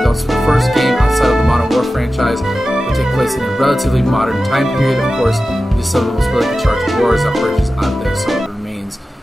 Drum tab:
SD |-oo---o-|-oo---oo|--------|--------|
BD |o---o---|o---o---|--------|--------|

SD |--------|--------|-oo---o-|--o---o-|
BD |--------|--------|o---o---|o---o---|

SD |--o---o-|
BD |o---o---|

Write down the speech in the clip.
be also the first game outside of the Modern War franchise. Would take place in a relatively modern time period. Of course, these are some of the most politically charged wars operations out there, so it remains